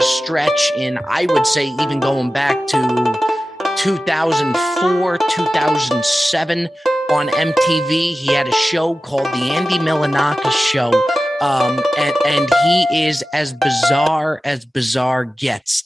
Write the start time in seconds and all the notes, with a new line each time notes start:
Already playing: D3
0.00 C3 C5
0.47 D5
1.29 C5
1.36 A4
1.78 A2 A4
2.02 G4
2.50 G4
2.73 A4
2.83 A4
2.89 A4
2.97 A4
3.05 A4
3.14 A4
3.22 A4
3.29 A4
3.60 G3
3.65 G4
4.32 A4
4.54 F4
4.76 G4
5.20 A4
5.28 A4
5.39 A4
5.46 A4
5.54 A4
5.61 A4
5.68 A4
5.75 A4
5.91 D5
6.86 C5
7.09 C5
7.32 D5
7.57 C5
8.28 C5
8.52 A4
9.18 G3
9.25 G4
9.33 G4
9.41 G4
9.50 G4
9.56 G4
9.66 G4
9.72 G4
9.80 G4
9.88 G4
9.95 G4
10.03 G4
10.13 G4
10.19 G4
10.32 G4
10.38 G4
10.45 G4 A4
10.54 G4
10.92 C5
11.09 F5
11.16 D5
11.60 D5
11.69 D5
11.78 D5
11.85 D5
11.93 D5
12.00 D5
12.09 D5
12.15 D5
12.20 D5
12.30 D5
12.37 D5
12.52 F5
13.62 G5
13.83 F5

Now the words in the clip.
stretch in, I would say, even going back to 2004, 2007 on MTV. He had a show called The Andy Milonakis Show. Um, and, and he is as bizarre as bizarre gets.